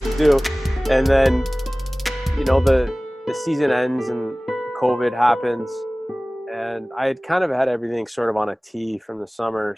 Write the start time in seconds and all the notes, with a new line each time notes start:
Already playing: E1, downlifter
0.05 A4, closed hi-hat
0.12 closed hi-hat
0.18 closed hi-hat
0.25 closed hi-hat
0.32 closed hi-hat
0.39 closed hi-hat
0.45 E2 G4, clap, closed hi-hat
0.56 E1
0.65 E1, kick, closed hi-hat
0.76 F#4
0.85 A4, closed hi-hat
1.06 E1, kick, closed hi-hat
1.26 E1 B4, kick, closed hi-hat
1.46 closed hi-hat
1.53 closed hi-hat
1.59 closed hi-hat
1.66 C5, closed hi-hat
1.73 closed hi-hat
1.77 F#1, closed hi-hat
1.86 closed hi-hat
1.93 closed hi-hat
2.00 closed hi-hat
2.06 B4, clap, closed hi-hat
2.27 E1, kick, closed hi-hat
2.37 A4
2.46 E2 B4, kick, closed hi-hat
2.67 E1, kick, closed hi-hat
2.87 A4
3.27 B4
3.67 A4
3.98 G4
4.08 A4
4.48 B4
4.88 C5
5.29 B4
5.59 A4
6.09 G4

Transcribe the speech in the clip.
to do and then you know the the season ends and COVID happens, and I had kind of had everything sort of on a tee from the summer.